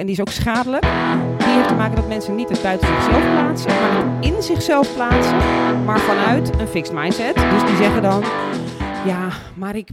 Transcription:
0.27 snare
0.55 snare
0.81 E2 B2 E3 E4 G#4 B4, kick, open hi-hat
1.13 E2 B2
1.40 G2 D3 G3, snare, open hi-hat
1.70 E2 B2
1.97 kick, open hi-hat
2.54 snare, open hi-hat
2.83 E2 B2 E3, kick
3.10 E2 B2 E3, kick, open hi-hat
3.39 E2 B2
3.68 G2 D3 G3, snare, open hi-hat
3.98 E2 B2
4.25 kick, open hi-hat
4.82 snare, open hi-hat
5.11 E2 B2 E3, kick
5.40 E2 B2 E3 E4 G#4, kick, crash
5.46 B4
5.67 E2 B2
5.95 G2 D3 G3, snare, open hi-hat
6.24 E2 B2
6.54 kick, open hi-hat
7.10 snare, open hi-hat
7.37 E2 B2 E3, kick
7.67 E2 B2 E3, snare
7.82 snare
7.95 E2 B2
8.10 snare
8.22 G2 D3 G3, snare
8.53 E2 B2, snare
8.67 snare
8.80 G2 D3 G3 D4 G4 D5, kick
8.94 snare
9.08 G5, snare
9.36 E2 B2 E3 E4 G#4 F#5, snare
9.42 B4
9.51 snare
9.64 snare
9.69 E5
9.79 snare

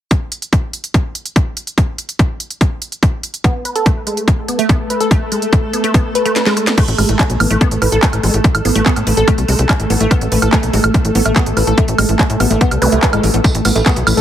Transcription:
0.11 kick, closed hi-hat
0.32 closed hi-hat
0.42 closed hi-hat
0.53 kick, closed hi-hat
0.73 closed hi-hat
0.84 closed hi-hat
0.94 kick, closed hi-hat
1.15 closed hi-hat
1.26 closed hi-hat
1.36 kick, closed hi-hat
1.57 closed hi-hat
1.67 closed hi-hat
1.78 kick, closed hi-hat
1.98 closed hi-hat
2.09 closed hi-hat
2.19 kick, closed hi-hat
2.40 closed hi-hat
2.50 closed hi-hat
2.61 kick, closed hi-hat
2.82 closed hi-hat
2.92 closed hi-hat
3.03 kick, closed hi-hat
3.23 closed hi-hat
3.34 closed hi-hat
3.44 A3 B3 A4, kick, closed hi-hat
3.65 B4, closed hi-hat
3.76 A4, closed hi-hat
3.86 A3, kick, closed hi-hat
4.07 G#3, closed hi-hat
4.17 closed hi-hat
4.28 kick, closed hi-hat
4.48 B3, closed hi-hat
4.59 A3, closed hi-hat
4.69 B3, kick, closed hi-hat
4.90 B4, closed hi-hat
5.01 A4, closed hi-hat
5.11 A3, kick, closed hi-hat
5.32 G#3, closed hi-hat
5.42 closed hi-hat
5.53 kick, closed hi-hat
5.73 B3, closed hi-hat
5.84 A3, closed hi-hat
5.94 B3, kick, closed hi-hat
6.15 B4, closed hi-hat
6.26 A3, closed hi-hat
6.36 B4, snare, closed hi-hat
6.46 G#3, snare
6.57 A3, closed hi-hat
6.67 B3, snare, closed hi-hat
6.78 A3 A4, kick, closed hi-hat, crash
6.88 A1, closed hi-hat
6.98 A1 G#3, open hi-hat, high woodblock
7.09 A1, closed hi-hat
7.19 kick, clap, closed hi-hat
7.30 B1, closed hi-hat
7.40 A1 B3, open hi-hat, high woodblock
7.51 A1 A3, closed hi-hat
7.61 B3, kick, closed hi-hat
7.71 A1, closed hi-hat
7.82 A1 B4, open hi-hat, high woodblock
7.92 A1 A4, closed hi-hat
8.03 A3, kick, clap, closed hi-hat
8.13 A1, closed hi-hat, high woodblock
8.23 A1 G#3, open hi-hat
8.34 A1, closed hi-hat
8.44 kick, closed hi-hat
8.55 A1, closed hi-hat, high woodblock
8.65 A1 B3, open hi-hat
8.76 A1 A3, closed hi-hat
8.86 B3, kick, clap, closed hi-hat
8.96 A2, closed hi-hat, high woodblock
9.07 A1 B4, open hi-hat
9.17 A1 A4, closed hi-hat
9.28 A3, kick, closed hi-hat, high woodblock
9.38 C2, closed hi-hat
9.48 C2 G#3, open hi-hat
9.59 C2, closed hi-hat
9.69 kick, clap, closed hi-hat, high woodblock
9.80 A1, closed hi-hat
9.90 A1 B3, open hi-hat
10.01 A1 A3, closed hi-hat
10.11 B3, kick, closed hi-hat, high woodblock
10.21 A1, closed hi-hat
10.32 A1 B4, open hi-hat
10.42 A1 A4, closed hi-hat, high woodblock
10.53 A3, kick, clap, closed hi-hat
10.63 B1, closed hi-hat
10.73 A1 G#3, open hi-hat
10.84 A1, closed hi-hat, high woodblock
10.94 kick, closed hi-hat
11.05 A1, closed hi-hat
11.15 A1 B3, open hi-hat
11.26 A1 A3, closed hi-hat, high woodblock
11.36 B3, kick, clap, closed hi-hat
11.46 A1, closed hi-hat
11.57 A1 B4, open hi-hat, high woodblock
11.67 A1 A4, closed hi-hat
11.78 A3, kick, closed hi-hat
11.88 A1, closed hi-hat
11.98 A1 G#3, open hi-hat, high woodblock
12.09 A1, closed hi-hat
12.19 kick, clap, closed hi-hat
12.30 A2, closed hi-hat
12.40 A1 B3, open hi-hat, high woodblock
12.51 A1 A3, closed hi-hat
12.61 B3, kick, closed hi-hat
12.71 C2, closed hi-hat, high woodblock
12.82 C2 B4, open hi-hat, zap
12.92 C2 A3, closed hi-hat
13.03 B4, kick, clap, closed hi-hat
13.13 A1 G#3, closed hi-hat, high woodblock
13.23 A1 A3, open hi-hat
13.34 A1 B3, closed hi-hat
13.44 E4, kick, closed hi-hat, tambourine
13.55 A1, closed hi-hat
13.65 A1 B3, open hi-hat, tambourine, high woodblock
13.76 A1 A3, closed hi-hat, tambourine
13.86 B3, kick, clap, closed hi-hat, tambourine
13.96 B1, closed hi-hat
14.07 A1 B4, open hi-hat, tambourine, high woodblock
14.17 A1 A4, closed hi-hat, tambourine

